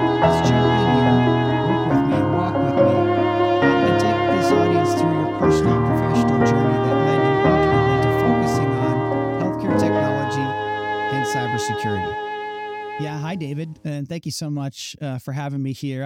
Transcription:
Already playing: E2 B2 B3 D#4 E4 G#4 B4
0.02 E4
0.22 E2 E5
0.44 B2
0.64 E4
0.86 B3
1.06 B2
1.27 E4
1.48 D#4
1.69 E4
1.90 C#2 F4
2.11 G#2
2.33 F4
2.55 C#4
2.77 G#2 C#5
2.97 F4
3.17 D#4
3.39 F4
3.61 C#2 A#4
3.83 G#2
4.05 F4
4.28 C#4
4.50 G#2 G#4
4.72 F4
4.97 D#4
5.19 F4
5.42 D#2 G4
5.65 A#2
5.90 D#4
6.14 A#3
6.40 A#2 A#4
6.64 D#4
6.91 C#4
7.18 D#4
7.44 D#2 D#5
7.72 A#2
7.98 D#4
8.25 A#3
8.54 A#2
8.81 D#4
9.11 C#4
9.41 D#4
9.68 G#2 G#4 B4
9.75 G#3
9.82 D#4
9.89 G#4
9.96 D#5

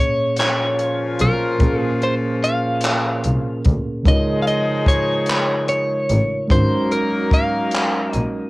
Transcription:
Already playing: A#2 A#3 C#4 G#4 C#5
0.00 C#5
0.36 A#2 F3 C#4 F4 C#5, closed hi-hat
0.41 clap
0.79 closed hi-hat
1.19 B1 A#4, closed hi-hat
1.58 A#1 A#2 A#3 C#4, kick, closed hi-hat
1.62 G#4 A#4
1.81 G#4
2.02 C5, closed hi-hat
2.44 F5, closed hi-hat
2.81 closed hi-hat
2.85 clap
3.24 C2, closed hi-hat
3.64 D2, kick, closed hi-hat
4.03 C#2 C#3 F3 G#3 D#4 G#4, kick, closed hi-hat
4.07 F4 A#4 C#5 D#5
4.42 F5
4.47 D#5, closed hi-hat
4.86 C#5, kick, closed hi-hat
5.26 closed hi-hat
5.30 clap
5.68 C#5, closed hi-hat
6.09 A1, closed hi-hat
6.48 G#1 F#3 G#3 A#3 D#4 F#4 A#4 C5, kick, closed hi-hat
6.53 C#4 A#4
6.91 A#4, closed hi-hat
7.31 F5, kick, closed hi-hat
7.71 closed hi-hat
7.75 clap
8.13 A#1 D#5, closed hi-hat

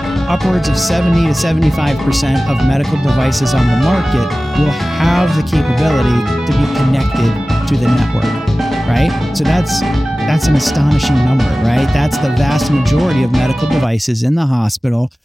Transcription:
Already playing: F#1
0.03 A3 C#4 D4 A4, cross-stick, high conga, low agogo
0.16 C#4, kick, shekere
0.28 C#2 C#5
0.39 A1 A3 B3 C#4, muted nylon-string guitar stroke, cross-stick, closed hi-hat, low conga, low agogo, shekere
0.52 A3, shekere
0.64 A1 E3 A3 C#4 G4 C#5, kick, shekere
0.76 A4, high conga
0.89 C#2, cross-stick, closed hi-hat, low agogo, shekere
1.01 A3 G4 C#5, shekere
1.12 A4, kick, shekere
1.25 A1, muted clean electric guitar stroke, cross-stick, low agogo
1.37 E3 A3 C#4 G4 C#5, closed hi-hat, low conga, shekere
1.50 E2
1.61 E3 A3 C#4 G4, kick, cross-stick, high conga, low agogo, shekere
1.74 C#5
1.85 G1 E3 A3 C#4 G4 A4, closed hi-hat, shekere
1.96 A3 C#4 G4, cross-stick, high conga, low agogo
2.10 C#5, kick, shekere
2.22 C#2 A4
2.34 A1 E3 A3 C#4 G4 G5, closed hi-hat, low conga, low agogo, shekere
2.46 C#5, shekere
2.58 D2 A3 D4 F#4 F#5, kick, shekere
2.72 high conga
2.84 F#2, cross-stick, closed hi-hat, low agogo, shekere
2.96 D4 F#4 A5, shekere
3.07 D4 D5, kick, shekere
3.19 D2 A4, cross-stick, low agogo
3.33 A3 D4 F#4, closed hi-hat, low conga, shekere
3.43 A1 F#4 D5
3.56 A3 D4 A4, kick, cross-stick, high conga, low agogo, shekere
3.60 F#4
3.68 F#5
3.80 C#2 A3 D4 G#4 D5, closed hi-hat, shekere
3.92 F#4 A4, cross-stick, high conga, low agogo
3.97 D4
4.04 F#5, kick, shekere
4.17 F#2 D5
4.30 D2 A3 D4 F#4, cross-stick, closed hi-hat, low conga, low agogo, shekere
4.43 shekere
4.54 B1 F#3 C#4 D4 C#5, kick, shekere
4.66 B4, high conga
4.79 E2 E4, cross-stick, closed hi-hat, low agogo, shekere
4.91 D4 C#5, shekere
4.95 C#4
5.03 B4, kick, shekere
5.16 B1 D5, cross-stick, low agogo
5.28 F#3 C#4 D4 C#5, closed hi-hat, high conga, shekere
5.32 D4
5.40 D#2, high conga, shekere
5.53 E2 B3 E4 G#4, kick, cross-stick, low agogo, shekere
5.65 B4, low conga
5.77 C#2 B3 E4 G#4, closed hi-hat, shekere
5.90 C#4 E4 G#4 E5, cross-stick, high conga, low agogo, shekere
6.02 G#4 B4, kick, shekere
6.13 G#2 G#4
6.26 E2 E4 G#4 E5, muted nylon-string guitar stroke, closed hi-hat, low conga, low agogo, shekere
6.38 B4, shekere
6.50 A1 E3 A3 C#4 E4 A4, kick, crash, shekere
6.63 A3 C#4 A4, snare
6.75 A1 E3 A3 C#4 E5, snare, low agogo, shekere
6.79 A4
6.88 high conga
6.99 C#2 A4, kick, shekere
7.11 A1 E5, snare, low agogo
7.24 E3 A3 C#4 E4 A4, high conga, low conga, shekere
7.36 A4, high conga
7.48 A1 E5, kick, snare, low agogo, shekere
7.61 C#4, snare
7.74 E3 A3 C#4 A4, high conga, shekere
7.85 A1 A3 C#4 A4 E5, snare, low agogo
7.97 E4, kick, snare, shekere
8.10 A4
8.22 A2 E3 A3 C#4 A4 E5, snare, low conga, low agogo, shekere
8.35 E4
8.46 A1 A3 C#4 G4, muted nylon-string guitar stroke, kick, shekere
8.59 A3 C#4 G4 G5, snare
8.70 A1 E3 A3 C#4 G4, snare, low agogo, shekere
8.83 A4, high conga
8.96 C#2 G5, kick, shekere
9.08 A1 G4, snare, low agogo
9.19 E3 A3 C#4 G4 A4, high conga, low conga, shekere
9.33 high conga
9.45 A1 G4, kick, snare, low agogo, shekere
9.57 A4
9.68 E3 A3 C#4 G4 G5, high conga
9.81 A1 A3 C#4 G4, snare, low agogo
9.93 A4, kick, shekere
10.05 G5
10.18 A2 E3 A3 C#4 G4, low conga, low agogo, shekere
10.30 A4
10.42 D2 A3 D4 F#4, kick, shekere
10.54 A4, snare
10.58 D4
10.66 D2 A3 D4 F#5, snare, low agogo, shekere
10.79 high conga
10.91 F#2 A4, kick, shekere
11.03 D2 F#5, snare, low agogo
11.15 A3 D4 F#4, high conga, low conga, shekere
11.27 A4, high conga
11.39 D2 F#5, kick, snare, low agogo, shekere
11.52 F#4, snare
11.64 A3 D4 F#4, high conga, shekere
11.76 D2 D4 F#4 F#5, snare, low agogo
11.88 F#4, kick, shekere
12.00 A4
12.12 D3 A3 D4 F#4 F#5, snare, low conga, low agogo, shekere
12.25 F#4
12.37 B1 F#3 C#4 D4, kick, shekere
12.49 C#4 D4 D5, snare
12.61 B1 F#3 C#4 D4, muted clean electric guitar stroke, snare, low agogo, shekere
12.73 C#5, high conga
12.85 E2 D5, kick, shekere
12.97 B1, muted clean electric guitar stroke, snare, low agogo
13.09 F#3 C#4 D4 B4, low conga, shekere
13.22 high conga, low conga
13.34 B1 D4, kick, snare, low agogo, shekere
13.45 B4
13.58 F#3 C#4 D4 D5, high conga, shekere
13.70 B1 D4, snare, low agogo
13.74 C#4
13.82 B4

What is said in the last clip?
upwards of 70 to 75% of medical devices on the market will have the capability to be connected to the network, right? So that's that's an astonishing number, right? That's the vast majority of medical devices in the hospital